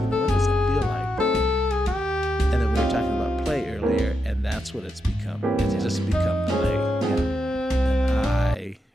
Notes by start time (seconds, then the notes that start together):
Already playing: F#3 A3 C4 D#4 A4
0.12 A4, muted upright bass stroke
0.28 F#1 G#4, kick, hi-hat pedal, ride
0.81 A1 F#4, kick, ride
1.17 F#3 A3 C4 D#4 A4 C5, muted upright bass stroke
1.34 C2, kick, hi-hat pedal, ride
1.71 G#4, ride
1.86 D#2 G4, kick, ride
2.23 ride
2.39 C#2, kick, hi-hat pedal, ride
2.75 F3 C4 C#4 D#4 F4 G4, snare, ride
2.91 C2
3.46 D#2, kick, hi-hat pedal, ride
3.82 E3 A#3 C4 C#4 A#4
3.98 C2, kick, ride
4.52 E2, kick, hi-hat pedal, ride
4.89 ride
5.05 G#2, kick, ride
5.43 E3 A#3 C4 C#4 G4
5.58 G2, kick, hi-hat pedal, ride
5.95 snare, ride
6.11 F2 D#4, kick, ride
6.48 F3 G#3 C#4 D#4 G#4 C5, snare, ride
6.64 G#2, hi-hat pedal
7.01 F3 G#3 C4 D#4 G#4, snare, ride
7.17 D#2, kick, ride
7.54 muted upright bass stroke
7.70 C2, kick, hi-hat pedal, ride
8.08 ride
8.23 A#1 D4, kick, snare, ride